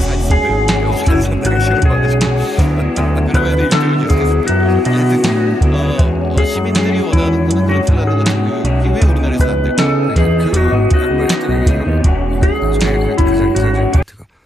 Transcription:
Already playing: analog synth bass E1, clean electric guitar E3 G#3 C#4 F#4
0.30 electric slide guitar G#4, kick, closed hi-hat
0.49 analog synth bass G#1
0.68 clean electric guitar E3 G#3 C#4 F#4, snare, closed hi-hat
1.05 analog synth bass F#1, clean electric guitar E3 G#3 C#4, electric slide guitar E4, kick, closed hi-hat
1.09 clean electric guitar F#4
1.24 clean electric guitar G#3 C#4 F#4
1.45 analog synth bass G#1, electric slide guitar F#4, closed hi-hat
1.62 clean electric guitar G#3 C#4 F#4
1.81 analog synth bass B1, clean electric guitar E3 G#3 C#4 F#4, kick, closed hi-hat
1.85 electric slide guitar G#4
2.19 clean electric guitar E3 G#3 C#4 F#4, snare, closed hi-hat
2.57 analog synth bass D2, clean electric guitar D3 F#3 B3 E4, kick, closed hi-hat
2.77 clean electric guitar F#3 B3 E4
2.95 analog synth bass D2, clean electric guitar D3 F#3 B3 E4, closed hi-hat
3.34 analog synth bass D2, electric slide guitar B4, kick, closed hi-hat
3.70 clean electric guitar D3 F#3 B3 E4, analog synth bass D3, electric slide guitar A4, snare, closed hi-hat
4.08 analog synth bass D2, clean electric guitar D3 F#3 B3 E4, electric slide guitar G#4, kick, closed hi-hat
4.27 clean electric guitar F#3 B3 E4
4.47 analog synth bass F#2, electric slide guitar F#4, closed hi-hat
4.65 clean electric guitar F#3 B3 E4
4.83 analog synth bass B2, clean electric guitar D3 F#3 B3 E4, electric slide guitar F#4, closed hi-hat
5.22 analog synth bass A2, clean electric guitar D3 F#3 B3 E4, snare, closed hi-hat
5.59 analog synth bass D2, clean electric guitar D3 F#3 B3, kick, closed hi-hat
5.63 clean electric guitar E4
5.79 clean electric guitar F#3 B3 E4
5.98 analog synth bass E2, clean electric guitar E3 G#3 C#4 F#4, kick, closed hi-hat
6.37 electric slide guitar G#4, kick, closed hi-hat
6.56 analog synth bass F#2
6.74 clean electric guitar E3 G#3 C#4 F#4, snare, closed hi-hat
7.11 analog synth bass E2, clean electric guitar E3 G#3 C#4 F#4, electric slide guitar E4, kick, closed hi-hat
7.50 analog synth bass F#2, closed hi-hat
7.68 clean electric guitar G#3 C#4 F#4, electric slide guitar F#4
7.87 analog synth bass G#2, clean electric guitar E3 G#3 C#4 F#4, kick, closed hi-hat
8.07 electric slide guitar G#4
8.24 clean electric guitar E3 G#3 C#4 F#4, snare, closed hi-hat
8.62 analog synth bass B1, clean electric guitar E3 G#3 C#4 F#4, closed hi-hat
8.81 clean electric guitar G#3 C#4 F#4
8.99 analog synth bass C#2, clean electric guitar C#3 E3 B3 D#4, kick, closed hi-hat
9.40 analog synth bass C#2, electric slide guitar B4, kick, closed hi-hat
9.76 clean electric guitar C#3 E3 B3 D#4, analog synth bass C#3, electric slide guitar A4, snare, closed hi-hat
10.14 analog synth bass E2, clean electric guitar C#3 E3 B3, electric slide guitar G#4, kick, snare, closed hi-hat
10.18 clean electric guitar D#4
10.32 clean electric guitar E3 B3 D#4
10.53 analog synth bass E1, electric slide guitar F#4, closed hi-hat
10.70 analog synth bass G#1, clean electric guitar E3 B3 D#4
10.89 clean electric guitar C#3 E3 B3 D#4, kick, closed hi-hat
10.94 electric slide guitar F#4
11.08 analog synth bass C#2, clean electric guitar E3 B3 D#4
11.27 clean electric guitar C#3 E3 B3 D#4, snare, closed hi-hat
11.48 analog synth bass B1
11.65 analog synth bass C#2, clean electric guitar C#3 E3 B3 D#4, kick, closed hi-hat
11.84 analog synth bass D#2, clean electric guitar E3 B3 D#4
12.04 analog synth bass E1, clean electric guitar E3 G#3 C#4 F#4, kick, closed hi-hat
12.42 electric slide guitar G#4, kick, closed hi-hat
12.62 analog synth bass G#1
12.79 clean electric guitar E3 G#3 C#4 F#4, snare, closed hi-hat
13.17 analog synth bass F#1, clean electric guitar E3 G#3 C#4 F#4, electric slide guitar E4, kick, closed hi-hat
13.36 clean electric guitar G#3 C#4 F#4
13.55 analog synth bass G#1, electric slide guitar F#4, closed hi-hat
13.75 clean electric guitar G#3 C#4 F#4
13.93 analog synth bass B1, clean electric guitar E3 G#3 C#4 F#4, electric slide guitar G#4, kick, closed hi-hat

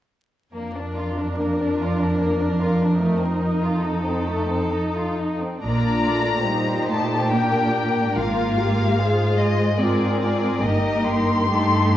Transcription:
0.54 cello section F2, violin section A#3 A#4, viola section D4
0.75 violin section D4
0.97 violin section F4
1.17 violin section D4
1.38 violin section A#3
1.60 violin section D4
1.79 violin section F4
2.01 violin section D4
2.22 violin section A#3
2.42 violin section D4
2.62 violin section F4
2.82 violin section D4
3.02 violin section A3, viola section D#4
3.21 violin section C4
3.42 violin section D#4
3.64 violin section F4
3.83 violin section D#4 A4
4.05 violin section C4
4.27 violin section A3
4.49 violin section C4
4.71 violin section D#4
4.95 violin section F4
5.19 violin section D#4
5.42 violin section C4
5.63 double bass section A#1, cello section A#2, viola section A#3 F4, violin section D4 D5 A#5
6.06 viola section A3
6.48 viola section G3 D#4, violin section G4 C5
6.90 viola section A3, violin section A5
7.33 viola section A#3 D4, violin section A#4 G5
7.75 violin section A#4
8.15 double bass section G#1, cello section G#2, viola section A#3 F4, violin section F4 F5
8.58 viola section G4
8.98 viola section G#3 G#4, violin section F4 C5
9.39 viola section G#3, violin section D#5
9.78 viola section C4 F4, violin section G#4 A#4 D5
10.20 violin section D5
10.63 double bass section G1, cello section G2, viola section A#3 D#4, violin section G4 A#4 D#5
11.08 violin section C6
11.50 viola section A3 D#4, violin section G4 A4

